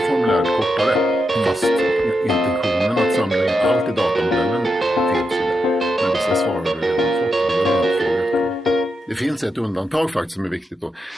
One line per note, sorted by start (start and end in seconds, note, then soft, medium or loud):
0.00 0.42 F4 medium
0.00 0.42 A4 medium
0.27 0.51 C4 medium
0.27 0.51 F4 medium
0.27 0.52 A4 medium
0.45 0.61 A4 medium
0.45 0.61 C5 medium
0.62 0.77 A#4 medium
0.62 0.77 C#5 medium
0.79 1.26 C5 medium
0.79 1.29 D#5 loud
0.95 1.19 C#4 medium
0.95 1.19 F4 medium
0.95 1.19 A#4 loud
1.29 1.44 A#4 medium
1.29 1.45 C#5 medium
1.46 1.51 F#4 medium
1.46 1.50 A#4 medium
1.62 1.86 C#4 medium
1.62 1.78 F4 medium
1.62 1.86 F4 medium
1.62 1.79 A#4 medium
1.62 1.86 A#4 medium
1.79 2.26 A4 medium
1.79 2.26 C5 medium
2.29 2.53 C4 medium
2.29 2.53 F4 medium
2.29 2.53 A4 medium
2.29 2.61 C5 medium
2.29 2.61 D#5 medium
2.63 2.79 C5 medium
2.63 2.79 D#5 medium
2.80 2.85 C5 medium
2.80 2.85 D#5 medium
2.96 3.20 C4 medium
2.96 3.20 F4 medium
2.96 3.20 A4 medium
2.96 3.13 A4 medium
2.96 3.12 C5 medium
3.14 3.19 A4 medium
3.14 3.19 C5 medium
3.31 3.47 A#4 medium
3.31 3.46 C#5 loud
3.48 3.79 C5 medium
3.48 3.79 D#5 loud
3.63 3.87 C#4 medium
3.63 3.87 F4 medium
3.63 3.87 A#4 medium
3.98 4.13 A#4 medium
3.98 4.13 C#5 medium
4.15 4.30 F#4 medium
4.15 4.30 A#4 medium
4.30 4.54 C#4 medium
4.30 4.54 F4 medium
4.30 4.63 F4 medium
4.30 4.54 A#4 medium
4.30 4.62 A#4 medium
4.65 4.81 F4 medium
4.65 4.80 A4 medium
4.81 5.13 A4 medium
4.81 5.12 C5 loud
4.96 5.21 C4 medium
4.96 5.21 F4 medium
4.96 5.21 A4 loud
5.14 5.20 F4 medium
5.14 5.19 G#4 medium
5.31 5.78 F4 medium
5.31 5.78 A4 medium
5.64 5.88 C4 medium
5.64 5.88 F4 medium
5.64 5.88 C5 medium
5.81 5.97 A4 medium
5.81 5.98 C5 medium
5.98 6.14 A#4 medium
5.98 6.14 C#5 medium
6.15 6.46 C5 medium
6.15 6.46 D#5 loud
6.30 6.55 C#4 medium
6.30 6.55 F4 medium
6.30 6.55 A#4 medium
6.66 6.71 A#4 medium
6.66 6.71 C#5 medium
6.82 6.98 F#4 medium
6.82 6.98 A#4 medium
6.98 7.22 C#4 medium
6.98 7.22 F4 medium
6.98 7.30 F4 medium
6.98 7.22 A#4 medium
6.98 7.30 A#4 medium
7.33 7.48 A#4 medium
7.33 7.48 C#5 medium
7.49 7.65 A#4 medium
7.49 7.64 C#5 medium
7.65 7.89 C#4 medium
7.65 7.89 F4 medium
7.65 7.81 A#4 medium
7.65 7.89 C5 medium
7.65 7.81 C#5 medium
7.83 7.99 F#4 medium
7.83 7.98 A#4 medium
8.00 8.47 F4 medium
8.00 8.46 A#4 medium
8.33 8.56 C#4 medium
8.33 8.56 F4 medium
8.33 8.57 A#4 medium
8.66 8.82 C#4 medium
8.66 8.82 F4 medium
8.66 8.82 A#4 medium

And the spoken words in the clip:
formuläret kortare. Mm. Fast intentionen att samla in allt i datamodellen finns ju där. Men vissa svar har du redan fått och då behöver du inte fråga efter dem. Det finns ett undantag faktiskt som är viktigt då.